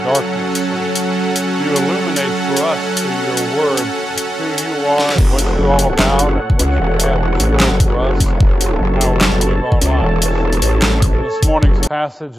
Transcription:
0.00 5.14 F#3 medium
0.00 5.14 C#4 medium
0.00 5.14 A4 medium
0.00 5.14 F#5 medium
0.15 closed hi-hat medium
0.55 closed hi-hat medium
0.95 closed hi-hat medium
1.36 closed hi-hat medium
1.76 closed hi-hat medium
2.16 closed hi-hat medium
2.57 closed hi-hat medium
2.97 closed hi-hat medium
3.37 closed hi-hat medium
3.77 closed hi-hat medium
4.18 closed hi-hat medium
4.58 closed hi-hat medium
4.98 snare medium
5.09 snare medium
5.18 5.57 F#1 loud
5.18 11.87 A4 medium
5.18 11.87 C#5 medium
5.18 8.39 F#5 medium
5.18 kick loud
5.18 crash loud
5.39 closed hi-hat medium
5.59 5.97 F#1 loud
5.79 open hi-hat medium
5.99 6.08 F#1 loud
5.99 snare loud
5.99 clap medium
6.09 6.38 F#1 loud
6.19 closed hi-hat medium
6.50 kick medium
6.59 6.78 C#2 loud
6.59 closed hi-hat medium
6.79 7.38 E1 loud
7.00 closed hi-hat medium
7.40 7.69 A1 loud
7.40 open hi-hat medium
7.60 snare loud
7.60 clap medium
7.71 7.99 F#1 loud
7.80 kick loud
7.80 closed hi-hat medium
8.00 8.39 F#1 loud
8.20 kick medium
8.20 closed hi-hat medium
8.40 8.79 F#1 loud
8.40 11.62 A5 medium
8.40 kick loud
8.61 closed hi-hat medium
8.81 9.20 F#1 loud
9.01 open hi-hat medium
9.21 9.30 F#1 medium
9.21 snare loud
9.21 clap medium
9.32 9.60 F#1 loud
9.41 closed hi-hat medium
9.72 kick medium
9.81 10.00 C#2 loud
9.81 closed hi-hat medium
10.02 10.60 E1 loud
10.22 closed hi-hat medium
10.53 closed hi-hat soft
10.62 10.81 A1 loud
10.62 open hi-hat medium
10.82 11.21 A1 medium
10.82 snare loud
10.82 clap medium
11.02 kick loud
11.02 closed hi-hat medium
11.43 kick medium
11.43 closed hi-hat medium
11.63 11.87 F#1 loud
11.63 11.87 F#5 medium
11.63 kick loud
11.83 closed hi-hat medium

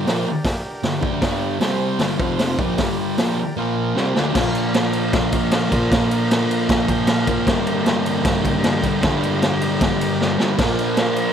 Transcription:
0.00 1.57 D4 medium
0.00 1.58 G4 medium
0.00 1.59 A#4 medium
0.06 0.25 A#2 medium
0.06 0.25 F3 medium
0.06 0.25 A#3 medium
0.06 snare loud
0.06 open hi-hat medium
0.45 kick loud
0.45 snare loud
0.45 open hi-hat medium
0.83 0.99 G2 medium
0.83 0.99 D3 medium
0.83 snare loud
0.83 open hi-hat medium
1.01 1.21 D3 medium
1.01 1.22 A3 loud
1.01 1.22 D4 loud
1.01 kick loud
1.21 1.61 G2 medium
1.21 1.60 D3 medium
1.21 1.60 G3 medium
1.21 kick loud
1.21 snare loud
1.21 open hi-hat medium
1.60 1.99 C3 medium
1.60 1.99 G3 medium
1.60 2.01 C4 medium
1.60 2.01 G4 medium
1.60 2.01 C5 medium
1.60 snare medium
1.60 open hi-hat medium
1.99 2.18 G2 medium
1.99 2.19 D3 medium
1.99 2.20 G3 medium
1.99 snare loud
1.99 open hi-hat medium
2.18 2.58 F2 loud
2.18 2.58 C3 medium
2.18 2.58 F3 medium
2.18 2.58 C4 medium
2.18 2.59 F4 medium
2.18 2.59 C5 medium
2.18 kick loud
2.39 snare loud
2.39 open hi-hat medium
2.58 2.78 A#2 medium
2.58 2.79 F3 loud
2.58 2.79 A#3 loud
2.58 3.55 D4 medium
2.58 3.55 G4 medium
2.58 3.56 A#4 medium
2.58 kick loud
2.78 3.17 G2 medium
2.78 3.17 D3 medium
2.78 3.18 G3 medium
2.78 kick loud
2.78 snare loud
2.78 open hi-hat medium
3.18 3.37 A#2 medium
3.18 3.38 F3 medium
3.18 3.38 A#3 medium
3.18 snare loud
3.18 open hi-hat medium
3.57 3.95 A#2 medium
3.57 3.96 F3 medium
3.57 3.96 A#3 medium
3.57 3.96 F4 medium
3.57 3.97 A#4 medium
3.96 4.15 C3 medium
3.96 4.16 G3 loud
3.96 4.16 C4 loud
3.96 4.33 D4 medium
3.96 4.36 G4 medium
3.96 4.36 A#4 medium
3.96 snare medium
4.16 4.34 D3 medium
4.16 4.35 A3 medium
4.16 4.36 D4 loud
4.16 snare loud
4.34 5.70 A#2 medium
4.34 5.71 F3 medium
4.34 7.42 D4 medium
4.34 7.43 F4 medium
4.34 7.44 A#4 loud
4.34 kick loud
4.34 snare loud
4.34 crash loud
4.39 5.69 A#3 medium
4.55 ride medium
4.74 snare loud
4.74 ride loud
4.93 ride medium
5.13 kick loud
5.13 snare loud
5.13 ride loud
5.32 kick medium
5.32 ride medium
5.51 snare loud
5.51 ride loud
5.70 5.91 F3 medium
5.70 5.95 A#3 loud
5.70 kick medium
5.70 ride medium
5.75 5.89 A#2 medium
5.90 7.26 A#2 medium
5.90 7.27 F3 medium
5.90 kick loud
5.90 snare loud
5.90 ride loud
5.95 7.26 A#3 medium
6.11 ride medium
6.31 snare loud
6.31 ride loud
6.48 6.67 C6 medium
6.48 ride medium
6.69 6.88 A#5 medium
6.69 kick loud
6.69 snare loud
6.69 ride loud
6.88 7.07 G5 medium
6.88 kick medium
6.88 ride medium
7.07 7.27 F5 medium
7.07 snare loud
7.07 ride loud
7.26 7.46 F3 medium
7.26 10.62 A#3 loud
7.26 7.47 F5 medium
7.26 kick medium
7.26 ride medium
7.31 7.47 A#2 medium
7.46 8.81 G2 medium
7.46 8.82 D3 medium
7.46 10.53 D4 medium
7.46 10.54 G4 medium
7.46 10.55 A#4 medium
7.46 kick loud
7.46 snare loud
7.46 ride loud
7.51 8.81 G3 medium
7.67 ride medium
7.86 snare loud
7.86 ride loud
8.06 ride medium
8.25 kick loud
8.25 snare loud
8.25 ride loud
8.45 kick medium
8.45 ride medium
8.64 snare loud
8.64 ride loud
8.82 9.02 D3 medium
8.82 9.01 G3 medium
8.82 kick medium
8.82 ride medium
8.87 9.00 G2 medium
9.01 10.36 G2 medium
9.01 10.38 D3 medium
9.01 kick loud
9.01 snare loud
9.01 ride loud
9.06 10.37 G3 medium
9.23 ride medium
9.42 snare loud
9.42 ride loud
9.61 ride medium
9.81 kick loud
9.81 snare loud
9.81 ride loud
10.01 ride medium
10.21 snare medium
10.38 10.57 D3 medium
10.38 10.57 G3 loud
10.38 snare loud
10.43 10.59 G2 medium
10.57 11.32 A#2 medium
10.57 11.32 F3 medium
10.57 11.32 D4 medium
10.57 11.32 F4 medium
10.57 11.32 A#4 loud
10.57 kick loud
10.57 snare loud
10.57 crash loud
10.62 11.32 A#3 loud
10.79 ride medium
10.97 snare loud
10.97 ride loud
11.16 ride medium

